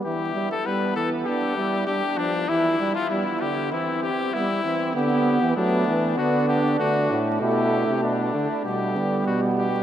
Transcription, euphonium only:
\new Staff \with { instrumentName = "Euphonium" } { \clef bass \time 4/4 \key g \mixolydian \tempo 4 = 98 r1 | r1 | d8. e16 fis8 e8 d4 d8 a,8 | b,8. c16 b,8 d8 b,8 d8 b,4 | }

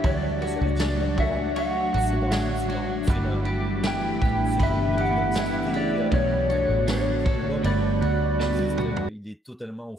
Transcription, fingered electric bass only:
\new Staff \with { instrumentName = "Fingered electric bass" } { \clef bass \time 4/4 \key g \lydian \tempo 4 = 79 d,8. cis,4.~ cis,16 a,,4. | g,,4. a,,8 g,,2 | b,,8. a,,4~ a,,16 g,,8 d,4. | }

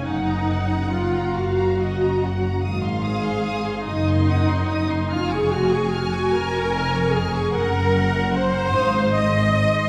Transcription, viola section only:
\new Staff \with { instrumentName = "Viola section" } { \time 6/8 \key des \major \tempo 4. = 49 ees'4 f'8 ges'4. | r8 aes'4 ees'4. | f'16 aes'16 ges'16 aes'16 ges'8 bes'4 aes'8 | bes'4 c''4 ees''4 | }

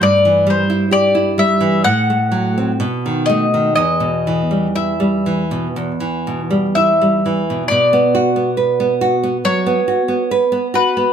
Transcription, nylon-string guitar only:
\new Staff \with { instrumentName = "Nylon-string guitar" } { \clef bass \time 4/4 \key e \minor \tempo 4 = 64 g,16 e16 g16 e'16 g'16 e'16 g16 e16 a,16 a16 fis16 c'16 b,16 dis16 a16 dis16 | e,16 b,16 e16 g16 e'16 g16 e16 b,16 e,16 e16 b,16 g16 e'16 g16 e16 b,16 | \key b \minor b,16 b16 fis'16 b16 b'16 b16 fis'16 b16 fis16 b16 fis'16 b16 b'16 b16 fis'16 b16 | }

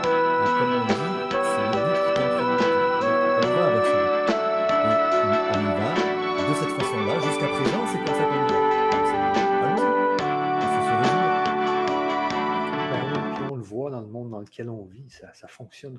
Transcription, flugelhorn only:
\new Staff \with { instrumentName = "Flugelhorn" } { \time 4/4 \key d \major \tempo 4 = 71 b'4 r8 cis''8 d''8. b'8. cis''8 | d''4 e''2 r4 | r4. a'4~ a'16 g'8. b'8 | fis'2. r4 | }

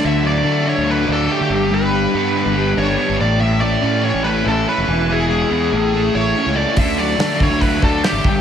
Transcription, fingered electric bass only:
\new Staff \with { instrumentName = "Fingered electric bass" } { \clef bass \time 4/4 \key d \lydian \tempo 4 = 143 d,4 d8. d,8. d,8 r16 d16 g,,8~ | g,,4 g,8. g,,8. g,,8 r16 g,,16 a,,8~ | a,,4 a,8. a,,8. a,,8 r16 f,,16 e,,8~ | e,,4 e,8 a,,4 a,,8 r16 cis,8 r16 |
d,4 d8. d,8. d,8 r16 gis,,16 g,,8 | }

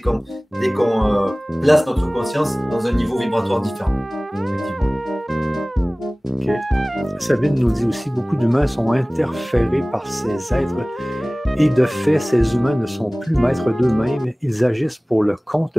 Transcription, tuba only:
\new Staff \with { instrumentName = "Tuba" } { \clef bass \time 2/4 \key c \minor \tempo 4 = 126 c,8 r8 g,4 | c,8 r8 e,4 | f,8 r8 c,4 | f,8 r8 g,4 |
c,8 r8 g,4 | c,8 r8 ees,4 | f,8 r8 c,4 | c,8 g,,8 bes,,8 c,8 |
c,4 g,4 | c,4 e,4 | f,4 c,4 | f,4 c,4 |
c,4 g,4 | c,4 g,4 | f,4 d,4 | }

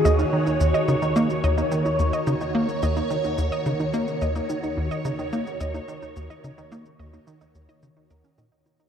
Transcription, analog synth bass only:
\new Staff \with { instrumentName = "Analog synth bass" } { \clef bass \time 4/4 \key ees \minor \tempo 4 = 108 ees,8 r8 ees,16 r16 des8 bes16 r16 ees,8 r8 ees,16 r16 | des8 bes16 r16 ees,8 r8 ees,16 r16 des8 bes16 r16 ees,8 | r8 ees,16 r16 des8 bes16 r16 ees,8 r8 ees,16 r16 des8 | bes16 r16 ees,8 r8 ees,16 r16 des8 ees,16 r16 bes,16 r8. | }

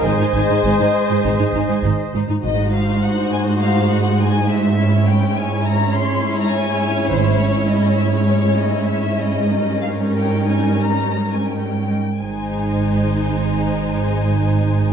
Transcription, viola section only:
\new Staff \with { instrumentName = "Viola section" } { \time 4/4 \key aes \major \tempo 4 = 100 << { c''2.~ c''8 r8 | ees'1 | des'1~ | des'1 |
des'2.~ des'8 r8 | ees'1 | } \\ { ees'16 ees'16 ees'16 ees'16 ees'16 ees'16 r16 ees'16 ees'16 ees'16 ees'16 ees'16 ees'16 r16 ees'16 ees'16 | aes1~ | aes1 | aes1 |
g2.~ g8. r16 | aes1 | } >> }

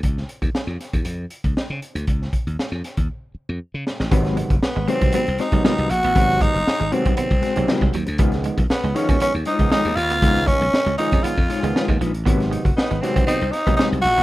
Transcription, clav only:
\new Staff \with { instrumentName = "Clav" } { \clef bass \time 4/4 \key des \major \tempo 4 = 118 r1 | r1 | <c ees ges b>8. r8. <c ees ges b>8. r8 <c ees ges b>8. r8 | <c ees ges b>8. r8. <c ees ges b>8. r8 <c ees ges c'>8. r8 |
<ees f aes ces'>8. r8. <ees f aes ces'>8. r8 <ees f aes ces'>8. r8 | <ees f aes ces'>8. r8. <ees f aes des'>8. r8 <ees f aes ces'>8. r8 | <c ees ges b>8. r8. <c ees ges b>8. r8 <c ees ges b>8. r8 | }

